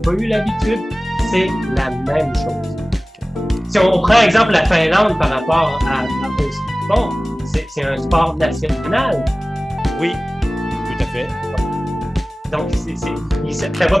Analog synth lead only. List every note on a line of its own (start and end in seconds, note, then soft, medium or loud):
0.34 0.47 G5 medium
0.49 0.88 A5 loud
0.91 1.65 A#5 loud
1.63 2.06 G5 loud
2.07 2.63 F5 medium
2.63 2.89 E5 medium
4.95 5.12 G5 medium
5.10 5.53 A5 medium
5.53 6.27 B5 loud
6.25 6.68 C6 loud
6.68 7.50 B5 loud
8.70 9.29 E5 loud
9.28 9.78 G5 loud
9.78 9.87 A5 medium
9.85 10.45 G5 loud
10.43 13.31 A5 loud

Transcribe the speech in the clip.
pas eu l'habitude. C'est la même chose. Si on prend exemple la Finlande par rapport au ski de fond, c'est un sport national. Oui, tout à fait. Donc, ça va